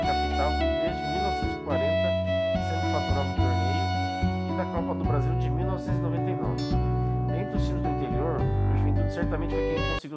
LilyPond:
<<
  \new Staff \with { instrumentName = "Fiddle" } { \time 6/8 \key b \minor \tempo 4. = 72 fis''8 fis''8 e''8 fis''4 r8 | e''4 e''8 fis''4. | fis''2~ fis''8 r8 | r2. |
r2. | r2 b'8 cis''8 | }
  \new Staff \with { instrumentName = "Steel-string acoustic guitar" } { \time 6/8 \key b \minor << { fis'4 e'4 fis'8 e'8 | e'4 cis'4 e'8 cis'8 | e'4 cis'4 e'8 cis'8 | fis'4 d'4 fis'8 b16 d'16 |
fis'4 d'4 fis'8 d'8 | g'4 d'4 g'8 d'8 | } \\ { <d, d>4. d4. | fis,4. fis4. | fis,4. fis4. | b,4. d4. |
b,4. d4. | g,4. d4. | } >> }
  \new Staff \with { instrumentName = "Upright bass" } { \clef bass \time 6/8 \key b \minor d,4. d,4 e,8 | fis,4. fis,4 fis,8 | fis,4. fis,4 fis,8 | b,,4. b,,4 b,,8 |
b,,4. b,,4 b,,8 | g,,4. g,,4 g,,8 | }
>>